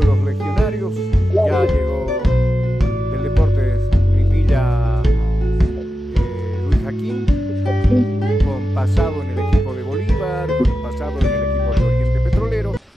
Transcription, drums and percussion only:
0.02 kick
0.58 kick
1.13 kick
1.69 kick
2.25 kick
2.81 kick
3.37 kick
3.93 kick
4.49 kick
5.05 kick
5.60 kick
6.16 kick
6.72 kick
7.28 kick
7.84 kick
8.40 kick
8.97 kick
9.53 kick
10.09 kick
10.65 kick
11.21 kick
11.77 kick
12.33 kick

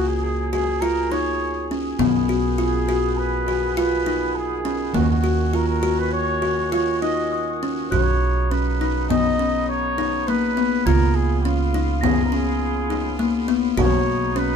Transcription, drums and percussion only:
0.53 frame drum
1.11 frame drum
1.70 frame drum
1.99 frame drum
3.47 frame drum
4.06 frame drum
4.66 frame drum
4.94 frame drum
6.43 frame drum
7.62 frame drum
7.93 frame drum
9.09 frame drum
9.99 frame drum
10.87 frame drum
12.03 frame drum
12.91 frame drum
13.78 frame drum

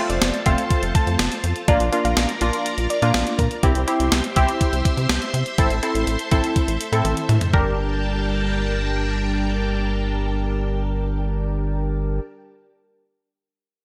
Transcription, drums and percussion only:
0.10 closed hi-hat
0.22 snare, closed hi-hat
0.34 closed hi-hat
0.46 kick, closed hi-hat
0.58 closed hi-hat
0.71 kick, closed hi-hat
0.83 closed hi-hat
0.95 kick, closed hi-hat
1.07 closed hi-hat
1.19 snare, closed hi-hat
1.32 closed hi-hat
1.44 closed hi-hat
1.56 closed hi-hat
1.68 kick, closed hi-hat
1.80 closed hi-hat
1.93 closed hi-hat
2.05 closed hi-hat
2.17 snare, closed hi-hat
2.29 closed hi-hat
2.41 closed hi-hat
2.53 closed hi-hat
2.66 closed hi-hat
2.78 closed hi-hat
2.90 closed hi-hat
3.02 closed hi-hat
3.14 snare, closed hi-hat
3.27 closed hi-hat
3.39 kick, closed hi-hat
3.51 closed hi-hat
3.63 kick, closed hi-hat
3.75 closed hi-hat
3.88 closed hi-hat
4.00 closed hi-hat
4.12 snare, closed hi-hat
4.24 closed hi-hat
4.36 kick, closed hi-hat
4.49 closed hi-hat
4.61 kick, closed hi-hat
4.73 closed hi-hat
4.85 kick, closed hi-hat
4.97 closed hi-hat
5.09 snare, closed hi-hat
5.22 closed hi-hat
5.34 closed hi-hat
5.46 closed hi-hat
5.58 kick, closed hi-hat
5.70 closed hi-hat
5.83 closed hi-hat
5.95 closed hi-hat
6.07 closed hi-hat
6.19 closed hi-hat
6.31 kick, closed hi-hat
6.44 closed hi-hat
6.56 kick, closed hi-hat
6.68 closed hi-hat
6.81 closed hi-hat
6.93 closed hi-hat
7.05 closed hi-hat, high tom
7.17 closed hi-hat
7.29 closed hi-hat, mid tom
7.41 closed hi-hat, floor tom
7.53 kick

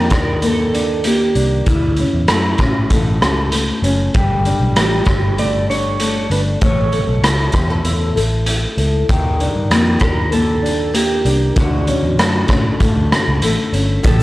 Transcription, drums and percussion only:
0.10 kick, cross-stick, closed hi-hat
0.42 closed hi-hat
0.75 closed hi-hat
1.04 closed hi-hat
1.35 closed hi-hat
1.66 kick, closed hi-hat
1.97 closed hi-hat
2.28 cross-stick, closed hi-hat
2.58 kick, cross-stick, closed hi-hat
2.90 kick, closed hi-hat
3.22 cross-stick, closed hi-hat
3.52 closed hi-hat
3.84 closed hi-hat
4.14 kick, closed hi-hat
4.45 closed hi-hat
4.76 cross-stick, closed hi-hat
5.05 kick, cross-stick, closed hi-hat
5.38 closed hi-hat
5.71 closed hi-hat
6.00 closed hi-hat
6.31 closed hi-hat
6.61 kick, closed hi-hat
6.92 closed hi-hat
7.24 cross-stick, closed hi-hat
7.52 kick, cross-stick, closed hi-hat
7.85 closed hi-hat
8.17 closed hi-hat
8.46 closed hi-hat
8.78 closed hi-hat
9.09 kick, closed hi-hat
9.40 closed hi-hat
9.71 cross-stick, closed hi-hat
10.00 kick, cross-stick, closed hi-hat
10.32 closed hi-hat
10.66 closed hi-hat
10.95 closed hi-hat
11.26 closed hi-hat
11.56 kick, closed hi-hat
11.87 closed hi-hat
12.19 cross-stick, closed hi-hat
12.48 kick, cross-stick, closed hi-hat
12.80 kick, closed hi-hat
13.12 cross-stick, closed hi-hat
13.42 closed hi-hat
13.74 closed hi-hat
14.04 kick, closed hi-hat, shaker

